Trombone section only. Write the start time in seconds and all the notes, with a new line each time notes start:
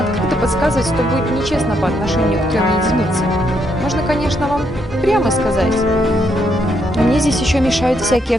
Already playing: G#3
0.20 F#3
0.85 E3
1.38 C#3
1.54 C#3
2.05 E3
2.38 D#3
2.56 F#3
2.91 E3
3.08 F#3
3.58 F3
5.27 C4
5.60 A3
6.27 G#3
6.80 F#3
6.96 F#3
8.00 G#3